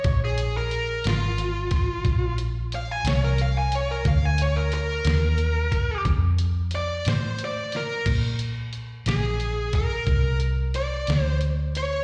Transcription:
Already playing: lead electric guitar C#5
0.04 fingered electric bass A#1, kick, closed hi-hat
0.25 lead electric guitar G#4
0.38 closed hi-hat
0.57 lead electric guitar A#4
0.71 closed hi-hat
1.04 fingered electric bass G#1, snare, closed hi-hat
1.09 lead electric guitar F4
1.38 closed hi-hat
1.71 kick, snare, closed hi-hat
2.05 fingered electric bass A#1, kick, closed hi-hat
2.38 closed hi-hat
2.72 lead electric guitar F5, closed hi-hat
2.91 lead electric guitar G#5
3.04 fingered electric bass C2, lead electric guitar C#5, snare, closed hi-hat
3.24 lead electric guitar A#4
3.38 lead electric guitar F5, closed hi-hat
3.58 lead electric guitar G#5
3.72 lead electric guitar C#5, closed hi-hat
3.91 lead electric guitar A#4
4.05 fingered electric bass D2, lead electric guitar F5, kick, closed hi-hat
4.25 lead electric guitar G#5
4.38 lead electric guitar C#5, closed hi-hat
4.56 lead electric guitar A#4
4.72 lead electric guitar A#4, closed hi-hat
5.05 fingered electric bass D#2, snare, closed hi-hat
5.38 closed hi-hat
5.72 kick, closed hi-hat
6.05 fingered electric bass F2, kick, closed hi-hat
6.38 closed hi-hat
6.71 closed hi-hat
6.75 lead electric guitar D5
7.05 fingered electric bass A2, snare, closed hi-hat
7.09 lead electric guitar C5
7.38 closed hi-hat
7.45 lead electric guitar D5
7.72 snare, closed hi-hat
7.76 lead electric guitar A#4
8.06 fingered electric bass A#2, kick, closed hi-hat, crash
8.39 closed hi-hat
8.73 closed hi-hat
9.06 fingered electric bass A#1, lead electric guitar G#4, snare, closed hi-hat
9.40 closed hi-hat
9.73 lead electric guitar A#4, kick, closed hi-hat
10.07 fingered electric bass C2, kick, closed hi-hat
10.40 closed hi-hat
10.74 lead electric guitar D5, closed hi-hat
11.07 fingered electric bass D2, snare, closed hi-hat
11.23 lead electric guitar C5
11.41 closed hi-hat
11.75 lead electric guitar C#5, closed hi-hat

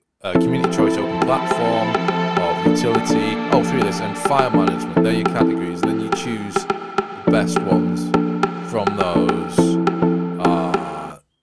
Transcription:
0.35 synth pluck F3 C4 E4 A4, string section F3 C4 E4 A4
0.64 cross-stick
0.79 synth pluck F3 C4 E4 A4
1.21 synth pluck F3 C4 E4 A4, cross-stick
1.51 cross-stick
1.95 cross-stick
2.08 cross-stick
2.37 cross-stick
2.66 synth pluck F3 A#3 D4 A4, string section A#3 D4
2.95 cross-stick
3.09 synth pluck F3 A#3 D4 A4
3.52 synth pluck F3 A#3 D4 A4, cross-stick
3.82 cross-stick
4.25 cross-stick
4.39 cross-stick
4.54 synth pluck F3 A#3 D4 A4
4.67 cross-stick
4.96 synth pluck F3 C4 E4 A4
5.26 cross-stick
5.40 synth pluck F3 C4 E4 A4
5.83 synth pluck F3 C4 E4 A4, cross-stick
6.12 cross-stick
6.56 cross-stick
6.70 cross-stick
6.98 cross-stick
7.27 synth pluck F3 A#3 D4 A4
7.56 cross-stick
7.71 synth pluck F3 A#3 D4 A4
8.14 synth pluck F3 A#3 D4 A4, cross-stick
8.43 cross-stick
8.87 cross-stick
9.01 cross-stick
9.15 synth pluck F3 A#3 D4 A4
9.29 cross-stick
9.58 synth pluck F3 C4 E4 A4
9.87 cross-stick
10.02 synth pluck F3 C4 E4 A4
10.44 synth pluck F3 C4 E4 A4, cross-stick
10.74 cross-stick

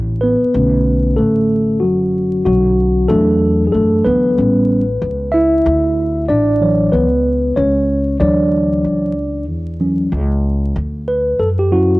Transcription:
Already playing: upright bass A1
0.21 tine electric piano B3 B4
0.42 muted upright bass stroke
0.54 upright bass B1, tine electric piano D3 A3 C#4
1.16 upright bass A1, tine electric piano A3 A4
1.80 upright bass F#1, tine electric piano F#3 F#4
2.45 upright bass B1, tine electric piano F#3 F#4
3.08 upright bass E2, tine electric piano E3 F#3 A3 D4 A4
3.67 tine electric piano G#4
3.72 upright bass F#2, tine electric piano A3 A4
4.04 upright bass D2, tine electric piano B3 B4
4.37 upright bass A1, tine electric piano G3 B3 C#4
5.02 upright bass C#2
5.32 tine electric piano E4 E5
5.66 upright bass D2
6.29 upright bass A1, tine electric piano D4 D5
6.61 tine electric piano E3 F#3 C#5
6.92 upright bass C#2, tine electric piano B3 B4
7.56 upright bass C#2, tine electric piano C#4 C#5
8.20 upright bass D2, tine electric piano E3 F#3 D4 C#5 D5
8.84 upright bass C#2
9.48 upright bass E2
9.80 tine electric piano E3 F#3 C#4
10.12 upright bass C#2
10.76 upright bass D2
11.08 tine electric piano B4
11.39 upright bass F#2, tine electric piano A4
11.59 tine electric piano G4
11.72 tine electric piano F#3 C#4 E4 F#4

